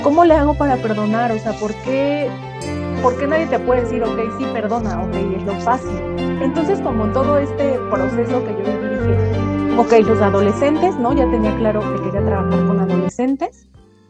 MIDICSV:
0, 0, Header, 1, 11, 480
1, 0, Start_track
1, 0, Key_signature, -1, "major"
1, 0, Tempo, 383632
1, 393, Time_signature, 3, 2, 24, 8
1, 2811, Tempo, 366972
1, 4251, Tempo, 354820
1, 8571, Tempo, 349447
1, 13851, Tempo, 358209
1, 17479, End_track
2, 0, Start_track
2, 0, Title_t, "Violin section"
2, 0, Program_c, 0, 48
2, 0, Note_on_c, 0, 76, 60
2, 158, Note_on_c, 0, 74, 61
2, 173, Note_off_c, 0, 76, 0
2, 372, Note_on_c, 0, 76, 68
2, 390, Note_off_c, 0, 74, 0
2, 2800, Note_off_c, 0, 76, 0
2, 3746, Note_on_c, 0, 77, 43
2, 3851, Note_off_c, 0, 77, 0
2, 4248, Note_on_c, 0, 77, 39
2, 4356, Note_off_c, 0, 77, 0
2, 5207, Note_on_c, 0, 82, 44
2, 5315, Note_off_c, 0, 82, 0
2, 5706, Note_on_c, 0, 82, 44
2, 5814, Note_off_c, 0, 82, 0
2, 6672, Note_on_c, 0, 81, 45
2, 6781, Note_off_c, 0, 81, 0
2, 7155, Note_on_c, 0, 81, 46
2, 7263, Note_off_c, 0, 81, 0
2, 8088, Note_on_c, 0, 81, 47
2, 8196, Note_off_c, 0, 81, 0
2, 8613, Note_on_c, 0, 81, 47
2, 8723, Note_off_c, 0, 81, 0
2, 9525, Note_on_c, 0, 82, 47
2, 9635, Note_off_c, 0, 82, 0
2, 10013, Note_on_c, 0, 82, 44
2, 10123, Note_off_c, 0, 82, 0
2, 10968, Note_on_c, 0, 78, 52
2, 11078, Note_off_c, 0, 78, 0
2, 11448, Note_on_c, 0, 78, 49
2, 11558, Note_off_c, 0, 78, 0
2, 12401, Note_on_c, 0, 79, 50
2, 12511, Note_off_c, 0, 79, 0
2, 12907, Note_on_c, 0, 79, 58
2, 13017, Note_off_c, 0, 79, 0
2, 13835, Note_on_c, 0, 79, 52
2, 13943, Note_off_c, 0, 79, 0
2, 14332, Note_on_c, 0, 79, 56
2, 14439, Note_off_c, 0, 79, 0
2, 15271, Note_on_c, 0, 79, 53
2, 15379, Note_off_c, 0, 79, 0
2, 15768, Note_on_c, 0, 79, 53
2, 15876, Note_off_c, 0, 79, 0
2, 16711, Note_on_c, 0, 81, 53
2, 16818, Note_off_c, 0, 81, 0
2, 17198, Note_on_c, 0, 81, 54
2, 17305, Note_off_c, 0, 81, 0
2, 17479, End_track
3, 0, Start_track
3, 0, Title_t, "Violin section"
3, 0, Program_c, 1, 48
3, 872, Note_on_c, 1, 64, 51
3, 1555, Note_off_c, 1, 64, 0
3, 1595, Note_on_c, 1, 69, 53
3, 1689, Note_off_c, 1, 69, 0
3, 1839, Note_on_c, 1, 67, 50
3, 2068, Note_off_c, 1, 67, 0
3, 2074, Note_on_c, 1, 69, 44
3, 2314, Note_off_c, 1, 69, 0
3, 2326, Note_on_c, 1, 70, 55
3, 2563, Note_on_c, 1, 67, 51
3, 2565, Note_off_c, 1, 70, 0
3, 3043, Note_on_c, 1, 69, 51
3, 3060, Note_off_c, 1, 67, 0
3, 3287, Note_off_c, 1, 69, 0
3, 3746, Note_on_c, 1, 72, 47
3, 3851, Note_off_c, 1, 72, 0
3, 4223, Note_on_c, 1, 72, 46
3, 4330, Note_off_c, 1, 72, 0
3, 5190, Note_on_c, 1, 76, 49
3, 5298, Note_off_c, 1, 76, 0
3, 5699, Note_on_c, 1, 76, 44
3, 5807, Note_off_c, 1, 76, 0
3, 6653, Note_on_c, 1, 77, 44
3, 6761, Note_off_c, 1, 77, 0
3, 7156, Note_on_c, 1, 77, 44
3, 7265, Note_off_c, 1, 77, 0
3, 8081, Note_on_c, 1, 77, 47
3, 8189, Note_off_c, 1, 77, 0
3, 8587, Note_on_c, 1, 77, 45
3, 8696, Note_off_c, 1, 77, 0
3, 9510, Note_on_c, 1, 74, 55
3, 9620, Note_off_c, 1, 74, 0
3, 9995, Note_on_c, 1, 74, 48
3, 10105, Note_off_c, 1, 74, 0
3, 10967, Note_on_c, 1, 74, 51
3, 11077, Note_off_c, 1, 74, 0
3, 11469, Note_on_c, 1, 74, 53
3, 11578, Note_off_c, 1, 74, 0
3, 12396, Note_on_c, 1, 74, 56
3, 12506, Note_off_c, 1, 74, 0
3, 12903, Note_on_c, 1, 74, 54
3, 13012, Note_off_c, 1, 74, 0
3, 13827, Note_on_c, 1, 74, 59
3, 13935, Note_off_c, 1, 74, 0
3, 14347, Note_on_c, 1, 74, 55
3, 14455, Note_off_c, 1, 74, 0
3, 15260, Note_on_c, 1, 72, 53
3, 15367, Note_off_c, 1, 72, 0
3, 15760, Note_on_c, 1, 72, 52
3, 15867, Note_off_c, 1, 72, 0
3, 16696, Note_on_c, 1, 72, 58
3, 16803, Note_off_c, 1, 72, 0
3, 17208, Note_on_c, 1, 72, 51
3, 17315, Note_off_c, 1, 72, 0
3, 17479, End_track
4, 0, Start_track
4, 0, Title_t, "Clarinet"
4, 0, Program_c, 2, 71
4, 3208, Note_on_c, 2, 67, 47
4, 3288, Note_on_c, 2, 65, 75
4, 3308, Note_off_c, 2, 67, 0
4, 3990, Note_on_c, 2, 67, 72
4, 4010, Note_off_c, 2, 65, 0
4, 4241, Note_off_c, 2, 67, 0
4, 4252, Note_on_c, 2, 69, 71
4, 4360, Note_off_c, 2, 69, 0
4, 4480, Note_on_c, 2, 65, 72
4, 4705, Note_on_c, 2, 70, 89
4, 4726, Note_off_c, 2, 65, 0
4, 4949, Note_on_c, 2, 69, 75
4, 4969, Note_off_c, 2, 70, 0
4, 5170, Note_on_c, 2, 67, 73
4, 5190, Note_off_c, 2, 69, 0
4, 5667, Note_off_c, 2, 67, 0
4, 5675, Note_on_c, 2, 67, 61
4, 5852, Note_off_c, 2, 67, 0
4, 6059, Note_on_c, 2, 70, 56
4, 6143, Note_on_c, 2, 69, 79
4, 6163, Note_off_c, 2, 70, 0
4, 6652, Note_on_c, 2, 65, 69
4, 6672, Note_off_c, 2, 69, 0
4, 7142, Note_off_c, 2, 65, 0
4, 7148, Note_on_c, 2, 65, 70
4, 7376, Note_off_c, 2, 65, 0
4, 7383, Note_on_c, 2, 67, 72
4, 7484, Note_off_c, 2, 67, 0
4, 7596, Note_on_c, 2, 65, 80
4, 8307, Note_off_c, 2, 65, 0
4, 8327, Note_on_c, 2, 64, 74
4, 8534, Note_off_c, 2, 64, 0
4, 8542, Note_on_c, 2, 62, 75
4, 8781, Note_off_c, 2, 62, 0
4, 8789, Note_on_c, 2, 60, 74
4, 9028, Note_on_c, 2, 67, 88
4, 9049, Note_off_c, 2, 60, 0
4, 9746, Note_on_c, 2, 69, 75
4, 9767, Note_off_c, 2, 67, 0
4, 10016, Note_on_c, 2, 70, 83
4, 10037, Note_off_c, 2, 69, 0
4, 10256, Note_on_c, 2, 67, 80
4, 10277, Note_off_c, 2, 70, 0
4, 10478, Note_off_c, 2, 67, 0
4, 10487, Note_on_c, 2, 72, 96
4, 10713, Note_off_c, 2, 72, 0
4, 10733, Note_on_c, 2, 70, 77
4, 10970, Note_on_c, 2, 69, 77
4, 10990, Note_off_c, 2, 70, 0
4, 11465, Note_off_c, 2, 69, 0
4, 11476, Note_on_c, 2, 69, 80
4, 11704, Note_on_c, 2, 72, 90
4, 11724, Note_off_c, 2, 69, 0
4, 11948, Note_on_c, 2, 70, 97
4, 11968, Note_off_c, 2, 72, 0
4, 12152, Note_off_c, 2, 70, 0
4, 12160, Note_on_c, 2, 69, 78
4, 12273, Note_off_c, 2, 69, 0
4, 12403, Note_on_c, 2, 67, 69
4, 12886, Note_off_c, 2, 67, 0
4, 12894, Note_on_c, 2, 67, 82
4, 13128, Note_on_c, 2, 69, 91
4, 13148, Note_off_c, 2, 67, 0
4, 13346, Note_off_c, 2, 69, 0
4, 13355, Note_on_c, 2, 67, 97
4, 14068, Note_off_c, 2, 67, 0
4, 14076, Note_on_c, 2, 65, 82
4, 14318, Note_off_c, 2, 65, 0
4, 14326, Note_on_c, 2, 64, 78
4, 14560, Note_on_c, 2, 62, 77
4, 14580, Note_off_c, 2, 64, 0
4, 14770, Note_off_c, 2, 62, 0
4, 14778, Note_on_c, 2, 64, 97
4, 15526, Note_on_c, 2, 65, 85
4, 15547, Note_off_c, 2, 64, 0
4, 15754, Note_on_c, 2, 67, 80
4, 15774, Note_off_c, 2, 65, 0
4, 16003, Note_off_c, 2, 67, 0
4, 16022, Note_on_c, 2, 64, 78
4, 16121, Note_off_c, 2, 64, 0
4, 16239, Note_on_c, 2, 69, 97
4, 16476, Note_on_c, 2, 67, 84
4, 16496, Note_off_c, 2, 69, 0
4, 17326, Note_off_c, 2, 67, 0
4, 17479, End_track
5, 0, Start_track
5, 0, Title_t, "Harp"
5, 0, Program_c, 3, 46
5, 0, Note_on_c, 3, 43, 59
5, 0, Note_on_c, 3, 62, 43
5, 0, Note_on_c, 3, 67, 42
5, 0, Note_on_c, 3, 70, 39
5, 0, Note_on_c, 3, 74, 44
5, 149, Note_off_c, 3, 62, 0
5, 164, Note_on_c, 3, 62, 39
5, 384, Note_on_c, 3, 48, 52
5, 411, Note_off_c, 3, 62, 0
5, 414, Note_off_c, 3, 74, 0
5, 415, Note_off_c, 3, 43, 0
5, 415, Note_off_c, 3, 70, 0
5, 618, Note_on_c, 3, 60, 34
5, 869, Note_on_c, 3, 72, 37
5, 1110, Note_off_c, 3, 67, 0
5, 1125, Note_on_c, 3, 67, 37
5, 1346, Note_off_c, 3, 60, 0
5, 1361, Note_on_c, 3, 60, 34
5, 1599, Note_on_c, 3, 55, 33
5, 1813, Note_off_c, 3, 48, 0
5, 1828, Note_on_c, 3, 48, 49
5, 2058, Note_off_c, 3, 60, 0
5, 2073, Note_on_c, 3, 60, 36
5, 2313, Note_off_c, 3, 72, 0
5, 2328, Note_on_c, 3, 72, 32
5, 2557, Note_off_c, 3, 67, 0
5, 2572, Note_on_c, 3, 67, 38
5, 2809, Note_off_c, 3, 60, 0
5, 2824, Note_on_c, 3, 60, 39
5, 3061, Note_off_c, 3, 55, 0
5, 3076, Note_on_c, 3, 55, 29
5, 3309, Note_off_c, 3, 48, 0
5, 3313, Note_on_c, 3, 41, 52
5, 3317, Note_off_c, 3, 67, 0
5, 3321, Note_off_c, 3, 55, 0
5, 3521, Note_off_c, 3, 60, 0
5, 3537, Note_on_c, 3, 60, 44
5, 3771, Note_on_c, 3, 69, 37
5, 4008, Note_off_c, 3, 72, 0
5, 4024, Note_on_c, 3, 72, 42
5, 4268, Note_on_c, 3, 77, 46
5, 4491, Note_off_c, 3, 72, 0
5, 4507, Note_on_c, 3, 72, 37
5, 4730, Note_on_c, 3, 43, 57
5, 4742, Note_off_c, 3, 69, 0
5, 4746, Note_off_c, 3, 41, 0
5, 4746, Note_off_c, 3, 77, 0
5, 4940, Note_off_c, 3, 60, 0
5, 4957, Note_on_c, 3, 60, 39
5, 5202, Note_on_c, 3, 70, 39
5, 5439, Note_off_c, 3, 72, 0
5, 5456, Note_on_c, 3, 72, 39
5, 5709, Note_on_c, 3, 76, 51
5, 5933, Note_off_c, 3, 72, 0
5, 5949, Note_on_c, 3, 72, 40
5, 6179, Note_on_c, 3, 41, 58
5, 6187, Note_off_c, 3, 70, 0
5, 6189, Note_off_c, 3, 43, 0
5, 6190, Note_off_c, 3, 76, 0
5, 6406, Note_off_c, 3, 60, 0
5, 6422, Note_on_c, 3, 60, 40
5, 6663, Note_on_c, 3, 69, 39
5, 6893, Note_off_c, 3, 72, 0
5, 6909, Note_on_c, 3, 72, 43
5, 7154, Note_on_c, 3, 77, 43
5, 7379, Note_off_c, 3, 72, 0
5, 7395, Note_on_c, 3, 72, 43
5, 7611, Note_off_c, 3, 41, 0
5, 7627, Note_on_c, 3, 41, 58
5, 7837, Note_off_c, 3, 60, 0
5, 7853, Note_on_c, 3, 60, 45
5, 8076, Note_off_c, 3, 69, 0
5, 8092, Note_on_c, 3, 69, 41
5, 8320, Note_off_c, 3, 72, 0
5, 8336, Note_on_c, 3, 72, 48
5, 8567, Note_off_c, 3, 77, 0
5, 8583, Note_on_c, 3, 77, 45
5, 8803, Note_off_c, 3, 72, 0
5, 8820, Note_on_c, 3, 72, 46
5, 9045, Note_on_c, 3, 43, 55
5, 9057, Note_off_c, 3, 72, 0
5, 9058, Note_off_c, 3, 77, 0
5, 9061, Note_off_c, 3, 69, 0
5, 9063, Note_off_c, 3, 60, 0
5, 9064, Note_off_c, 3, 41, 0
5, 9270, Note_on_c, 3, 55, 44
5, 9518, Note_on_c, 3, 70, 41
5, 9767, Note_on_c, 3, 67, 52
5, 10023, Note_on_c, 3, 74, 51
5, 10245, Note_off_c, 3, 67, 0
5, 10261, Note_on_c, 3, 67, 50
5, 10493, Note_on_c, 3, 45, 66
5, 10507, Note_off_c, 3, 43, 0
5, 10507, Note_off_c, 3, 55, 0
5, 10507, Note_off_c, 3, 67, 0
5, 10509, Note_off_c, 3, 70, 0
5, 10727, Note_on_c, 3, 54, 44
5, 10969, Note_on_c, 3, 72, 46
5, 11222, Note_on_c, 3, 66, 51
5, 11453, Note_off_c, 3, 74, 0
5, 11470, Note_on_c, 3, 74, 52
5, 11689, Note_off_c, 3, 66, 0
5, 11705, Note_on_c, 3, 66, 49
5, 11933, Note_on_c, 3, 43, 63
5, 11951, Note_off_c, 3, 66, 0
5, 11952, Note_off_c, 3, 72, 0
5, 11953, Note_off_c, 3, 45, 0
5, 11954, Note_off_c, 3, 54, 0
5, 12165, Note_on_c, 3, 55, 48
5, 12414, Note_on_c, 3, 70, 46
5, 12661, Note_on_c, 3, 67, 50
5, 12887, Note_off_c, 3, 74, 0
5, 12903, Note_on_c, 3, 74, 47
5, 13134, Note_off_c, 3, 67, 0
5, 13151, Note_on_c, 3, 67, 53
5, 13364, Note_off_c, 3, 43, 0
5, 13380, Note_on_c, 3, 43, 64
5, 13599, Note_off_c, 3, 55, 0
5, 13616, Note_on_c, 3, 55, 46
5, 13842, Note_off_c, 3, 70, 0
5, 13858, Note_on_c, 3, 70, 47
5, 14082, Note_off_c, 3, 67, 0
5, 14098, Note_on_c, 3, 67, 55
5, 14333, Note_off_c, 3, 74, 0
5, 14349, Note_on_c, 3, 74, 54
5, 14556, Note_off_c, 3, 67, 0
5, 14572, Note_on_c, 3, 67, 54
5, 14812, Note_on_c, 3, 48, 67
5, 14820, Note_off_c, 3, 43, 0
5, 14822, Note_off_c, 3, 70, 0
5, 14822, Note_off_c, 3, 74, 0
5, 15036, Note_on_c, 3, 60, 45
5, 15274, Note_off_c, 3, 67, 0
5, 15290, Note_on_c, 3, 67, 47
5, 15546, Note_on_c, 3, 72, 52
5, 15790, Note_on_c, 3, 84, 53
5, 16014, Note_off_c, 3, 72, 0
5, 16030, Note_on_c, 3, 72, 53
5, 16257, Note_on_c, 3, 53, 71
5, 16262, Note_off_c, 3, 55, 0
5, 16263, Note_off_c, 3, 48, 0
5, 16265, Note_off_c, 3, 67, 0
5, 16474, Note_off_c, 3, 60, 0
5, 16490, Note_on_c, 3, 60, 47
5, 16732, Note_on_c, 3, 69, 46
5, 16959, Note_off_c, 3, 72, 0
5, 16975, Note_on_c, 3, 72, 51
5, 17211, Note_off_c, 3, 84, 0
5, 17227, Note_on_c, 3, 84, 49
5, 17454, Note_off_c, 3, 72, 0
5, 17479, Note_off_c, 3, 53, 0
5, 17479, Note_off_c, 3, 60, 0
5, 17479, Note_off_c, 3, 69, 0
5, 17479, Note_off_c, 3, 84, 0
5, 17479, End_track
6, 0, Start_track
6, 0, Title_t, "Viola section"
6, 0, Program_c, 4, 48
6, 878, Note_on_c, 4, 55, 44
6, 885, Note_on_c, 4, 60, 39
6, 978, Note_off_c, 4, 55, 0
6, 986, Note_off_c, 4, 60, 0
6, 1392, Note_on_c, 4, 55, 41
6, 1392, Note_on_c, 4, 60, 39
6, 1492, Note_off_c, 4, 55, 0
6, 1492, Note_off_c, 4, 60, 0
6, 2331, Note_on_c, 4, 60, 39
6, 2335, Note_on_c, 4, 55, 39
6, 2431, Note_off_c, 4, 60, 0
6, 2435, Note_off_c, 4, 55, 0
6, 2828, Note_on_c, 4, 60, 39
6, 2831, Note_on_c, 4, 55, 40
6, 2932, Note_off_c, 4, 60, 0
6, 2935, Note_off_c, 4, 55, 0
6, 3769, Note_on_c, 4, 57, 43
6, 3874, Note_off_c, 4, 57, 0
6, 4257, Note_on_c, 4, 57, 41
6, 4365, Note_off_c, 4, 57, 0
6, 5215, Note_on_c, 4, 60, 48
6, 5324, Note_off_c, 4, 60, 0
6, 5710, Note_on_c, 4, 60, 42
6, 5818, Note_off_c, 4, 60, 0
6, 6663, Note_on_c, 4, 60, 50
6, 6772, Note_off_c, 4, 60, 0
6, 7151, Note_on_c, 4, 60, 51
6, 7260, Note_off_c, 4, 60, 0
6, 8088, Note_on_c, 4, 60, 49
6, 8196, Note_off_c, 4, 60, 0
6, 8584, Note_on_c, 4, 60, 45
6, 8693, Note_off_c, 4, 60, 0
6, 9504, Note_on_c, 4, 58, 55
6, 9614, Note_off_c, 4, 58, 0
6, 10016, Note_on_c, 4, 58, 49
6, 10126, Note_off_c, 4, 58, 0
6, 10974, Note_on_c, 4, 60, 57
6, 11084, Note_off_c, 4, 60, 0
6, 11467, Note_on_c, 4, 60, 52
6, 11577, Note_off_c, 4, 60, 0
6, 12417, Note_on_c, 4, 58, 60
6, 12527, Note_off_c, 4, 58, 0
6, 12912, Note_on_c, 4, 58, 54
6, 13022, Note_off_c, 4, 58, 0
6, 13848, Note_on_c, 4, 58, 57
6, 13955, Note_off_c, 4, 58, 0
6, 14350, Note_on_c, 4, 58, 52
6, 14457, Note_off_c, 4, 58, 0
6, 15287, Note_on_c, 4, 60, 61
6, 15394, Note_off_c, 4, 60, 0
6, 15793, Note_on_c, 4, 60, 51
6, 15900, Note_off_c, 4, 60, 0
6, 16723, Note_on_c, 4, 60, 56
6, 16830, Note_off_c, 4, 60, 0
6, 17235, Note_on_c, 4, 60, 50
6, 17342, Note_off_c, 4, 60, 0
6, 17479, End_track
7, 0, Start_track
7, 0, Title_t, "Cello section"
7, 0, Program_c, 5, 48
7, 386, Note_on_c, 5, 48, 48
7, 766, Note_off_c, 5, 48, 0
7, 1827, Note_on_c, 5, 48, 45
7, 2208, Note_off_c, 5, 48, 0
7, 3287, Note_on_c, 5, 62, 62
7, 3725, Note_off_c, 5, 62, 0
7, 3749, Note_on_c, 5, 60, 55
7, 5187, Note_on_c, 5, 58, 60
7, 5188, Note_off_c, 5, 60, 0
7, 5675, Note_off_c, 5, 58, 0
7, 5691, Note_on_c, 5, 58, 49
7, 6153, Note_off_c, 5, 58, 0
7, 6174, Note_on_c, 5, 57, 46
7, 7143, Note_off_c, 5, 57, 0
7, 7151, Note_on_c, 5, 60, 51
7, 7609, Note_off_c, 5, 60, 0
7, 7617, Note_on_c, 5, 62, 58
7, 8072, Note_off_c, 5, 62, 0
7, 8085, Note_on_c, 5, 60, 61
7, 8566, Note_off_c, 5, 60, 0
7, 8572, Note_on_c, 5, 57, 57
7, 9025, Note_off_c, 5, 57, 0
7, 9038, Note_on_c, 5, 58, 60
7, 9498, Note_on_c, 5, 60, 55
7, 9505, Note_off_c, 5, 58, 0
7, 10005, Note_off_c, 5, 60, 0
7, 10007, Note_on_c, 5, 58, 56
7, 10473, Note_off_c, 5, 58, 0
7, 10487, Note_on_c, 5, 57, 55
7, 11459, Note_on_c, 5, 60, 55
7, 11463, Note_off_c, 5, 57, 0
7, 11929, Note_off_c, 5, 60, 0
7, 11933, Note_on_c, 5, 58, 62
7, 12405, Note_off_c, 5, 58, 0
7, 12417, Note_on_c, 5, 62, 73
7, 13366, Note_on_c, 5, 60, 64
7, 13376, Note_off_c, 5, 62, 0
7, 13836, Note_off_c, 5, 60, 0
7, 13840, Note_on_c, 5, 58, 65
7, 14326, Note_off_c, 5, 58, 0
7, 14341, Note_on_c, 5, 55, 59
7, 14800, Note_off_c, 5, 55, 0
7, 14802, Note_on_c, 5, 57, 62
7, 15758, Note_off_c, 5, 57, 0
7, 15773, Note_on_c, 5, 55, 59
7, 16228, Note_on_c, 5, 53, 53
7, 16237, Note_off_c, 5, 55, 0
7, 17188, Note_off_c, 5, 53, 0
7, 17212, Note_on_c, 5, 62, 68
7, 17479, Note_off_c, 5, 62, 0
7, 17479, End_track
8, 0, Start_track
8, 0, Title_t, "French horn section"
8, 0, Program_c, 6, 60
8, 3308, Note_on_c, 6, 53, 61
8, 3964, Note_off_c, 6, 53, 0
8, 4012, Note_on_c, 6, 55, 59
8, 4253, Note_off_c, 6, 55, 0
8, 4258, Note_on_c, 6, 57, 60
8, 4495, Note_off_c, 6, 57, 0
8, 4508, Note_on_c, 6, 53, 58
8, 4720, Note_on_c, 6, 58, 72
8, 4728, Note_off_c, 6, 53, 0
8, 4945, Note_off_c, 6, 58, 0
8, 4971, Note_on_c, 6, 57, 64
8, 5206, Note_off_c, 6, 57, 0
8, 5206, Note_on_c, 6, 55, 54
8, 5692, Note_off_c, 6, 55, 0
8, 5718, Note_on_c, 6, 55, 56
8, 6167, Note_off_c, 6, 55, 0
8, 6183, Note_on_c, 6, 57, 68
8, 6644, Note_off_c, 6, 57, 0
8, 6664, Note_on_c, 6, 53, 60
8, 7129, Note_off_c, 6, 53, 0
8, 7146, Note_on_c, 6, 53, 55
8, 7375, Note_off_c, 6, 53, 0
8, 7382, Note_on_c, 6, 55, 51
8, 7483, Note_off_c, 6, 55, 0
8, 7617, Note_on_c, 6, 53, 65
8, 8317, Note_off_c, 6, 53, 0
8, 8338, Note_on_c, 6, 52, 56
8, 8577, Note_off_c, 6, 52, 0
8, 8590, Note_on_c, 6, 50, 67
8, 8819, Note_off_c, 6, 50, 0
8, 8856, Note_on_c, 6, 48, 60
8, 9057, Note_off_c, 6, 48, 0
8, 9065, Note_on_c, 6, 55, 65
8, 9773, Note_off_c, 6, 55, 0
8, 9790, Note_on_c, 6, 57, 59
8, 9896, Note_off_c, 6, 57, 0
8, 10019, Note_on_c, 6, 58, 71
8, 10251, Note_off_c, 6, 58, 0
8, 10259, Note_on_c, 6, 55, 70
8, 10467, Note_on_c, 6, 60, 81
8, 10487, Note_off_c, 6, 55, 0
8, 10707, Note_off_c, 6, 60, 0
8, 10709, Note_on_c, 6, 58, 73
8, 10957, Note_off_c, 6, 58, 0
8, 10965, Note_on_c, 6, 57, 64
8, 11446, Note_off_c, 6, 57, 0
8, 11463, Note_on_c, 6, 57, 61
8, 11570, Note_off_c, 6, 57, 0
8, 11697, Note_on_c, 6, 60, 72
8, 11924, Note_off_c, 6, 60, 0
8, 11937, Note_on_c, 6, 58, 83
8, 12169, Note_off_c, 6, 58, 0
8, 12172, Note_on_c, 6, 57, 75
8, 12412, Note_off_c, 6, 57, 0
8, 12439, Note_on_c, 6, 55, 68
8, 12896, Note_off_c, 6, 55, 0
8, 12913, Note_on_c, 6, 55, 69
8, 13019, Note_off_c, 6, 55, 0
8, 13150, Note_on_c, 6, 57, 67
8, 13372, Note_off_c, 6, 57, 0
8, 13376, Note_on_c, 6, 55, 76
8, 14098, Note_off_c, 6, 55, 0
8, 14100, Note_on_c, 6, 53, 69
8, 14342, Note_off_c, 6, 53, 0
8, 14348, Note_on_c, 6, 52, 73
8, 14570, Note_on_c, 6, 50, 63
8, 14574, Note_off_c, 6, 52, 0
8, 14797, Note_off_c, 6, 50, 0
8, 14797, Note_on_c, 6, 52, 73
8, 15519, Note_on_c, 6, 53, 65
8, 15526, Note_off_c, 6, 52, 0
8, 15765, Note_on_c, 6, 55, 69
8, 15772, Note_off_c, 6, 53, 0
8, 16001, Note_on_c, 6, 52, 72
8, 16008, Note_off_c, 6, 55, 0
8, 16233, Note_off_c, 6, 52, 0
8, 16237, Note_on_c, 6, 57, 82
8, 16445, Note_on_c, 6, 55, 71
8, 16466, Note_off_c, 6, 57, 0
8, 17469, Note_off_c, 6, 55, 0
8, 17479, End_track
9, 0, Start_track
9, 0, Title_t, "Timpani"
9, 0, Program_c, 7, 47
9, 14801, Note_on_c, 7, 48, 56
9, 15477, Note_off_c, 7, 48, 0
9, 16247, Note_on_c, 7, 41, 63
9, 16919, Note_off_c, 7, 41, 0
9, 17479, End_track
10, 0, Start_track
10, 0, Title_t, "Double bass section"
10, 0, Program_c, 8, 48
10, 397, Note_on_c, 8, 36, 52
10, 772, Note_off_c, 8, 36, 0
10, 1824, Note_on_c, 8, 36, 54
10, 2207, Note_off_c, 8, 36, 0
10, 3279, Note_on_c, 8, 41, 55
10, 3672, Note_off_c, 8, 41, 0
10, 4710, Note_on_c, 8, 31, 58
10, 5107, Note_off_c, 8, 31, 0
10, 6171, Note_on_c, 8, 29, 58
10, 6565, Note_off_c, 8, 29, 0
10, 7616, Note_on_c, 8, 29, 54
10, 7998, Note_off_c, 8, 29, 0
10, 9029, Note_on_c, 8, 31, 63
10, 9417, Note_off_c, 8, 31, 0
10, 10484, Note_on_c, 8, 33, 66
10, 10878, Note_off_c, 8, 33, 0
10, 11931, Note_on_c, 8, 31, 64
10, 12331, Note_off_c, 8, 31, 0
10, 13366, Note_on_c, 8, 31, 69
10, 13761, Note_off_c, 8, 31, 0
10, 14787, Note_on_c, 8, 36, 68
10, 15185, Note_off_c, 8, 36, 0
10, 16232, Note_on_c, 8, 41, 69
10, 16625, Note_off_c, 8, 41, 0
10, 17479, End_track
11, 0, Start_track
11, 0, Title_t, "Drums"
11, 3292, Note_on_c, 9, 81, 37
11, 3423, Note_off_c, 9, 81, 0
11, 17479, End_track
0, 0, End_of_file